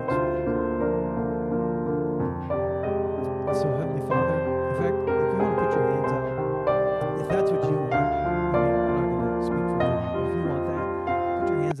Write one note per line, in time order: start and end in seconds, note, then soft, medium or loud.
0.00 0.12 C2 medium
0.00 0.12 D#3 soft
0.00 0.12 G3 soft
0.00 0.12 C4 medium
0.00 0.12 D#4 medium
0.00 0.11 G4 soft
0.00 0.08 C5 medium
0.00 0.12 D#5 medium
0.00 0.11 F5 medium
0.08 2.16 D2 soft
0.08 0.77 F4 soft
0.08 0.80 C5 medium
0.46 0.78 D3 soft
0.46 0.78 A#3 soft
0.80 1.13 F3 soft
0.80 1.13 A#3 soft
0.80 1.82 D4 soft
0.80 1.86 A#4 soft
1.16 1.48 D3 soft
1.16 1.48 A#3 soft
1.52 1.83 F3 soft
1.52 1.83 A#3 soft
1.86 2.16 D3 soft
1.86 2.17 A#3 soft
2.20 4.08 F2 medium
2.50 2.81 C3 soft
2.50 2.81 G4 soft
2.50 2.83 D5 medium
2.83 3.14 G#3 soft
2.83 3.14 G4 soft
2.83 3.48 D#5 medium
3.17 3.46 C3 soft
3.17 3.46 G4 soft
3.47 3.77 G#3 soft
3.47 3.78 G4 soft
3.47 4.11 D5 medium
3.82 4.10 C3 soft
3.82 4.10 G4 soft
4.11 6.00 F2 medium
4.11 5.08 C5 medium
4.45 4.74 C3 soft
4.45 4.74 G4 soft
4.78 5.06 G#3 soft
4.78 5.06 G4 soft
5.07 5.37 C3 soft
5.07 5.37 G4 medium
5.07 5.40 A#4 medium
5.40 5.70 G#3 soft
5.40 5.70 G4 soft
5.40 5.56 G#4 medium
5.58 5.73 C5 medium
5.72 6.02 C3 soft
5.72 6.02 G4 soft
5.72 6.04 A#4 medium
6.04 7.89 C2 medium
6.04 6.68 C5 medium
6.38 6.65 D#3 soft
6.38 6.66 G4 soft
6.67 6.97 G3 soft
6.67 6.97 G4 soft
6.67 7.30 D5 medium
7.01 7.28 D#3 soft
7.01 7.28 G4 soft
7.30 7.59 G3 soft
7.30 7.59 G4 soft
7.30 7.92 D#5 medium
7.62 7.90 D#3 soft
7.62 7.90 G4 soft
7.91 9.77 D2 medium
7.91 8.54 F5 medium
8.25 8.52 F3 soft
8.25 8.53 F4 soft
8.54 8.83 A#3 soft
8.54 8.84 F4 soft
8.54 9.17 D5 medium
8.87 9.15 F3 soft
8.87 9.15 F4 medium
9.19 9.47 A#3 soft
9.19 9.47 F4 soft
9.51 9.79 F3 soft
9.51 9.79 F4 medium
9.80 11.67 F2 medium
9.80 11.07 D#5 medium
10.14 10.41 G3 soft
10.14 10.41 F4 soft
10.45 10.73 C4 soft
10.45 10.73 F4 soft
10.77 11.05 G3 soft
10.77 11.05 F4 medium
11.07 11.37 C4 soft
11.07 11.37 F4 soft
11.07 11.70 F5 medium
11.41 11.68 G3 soft
11.41 11.68 F4 soft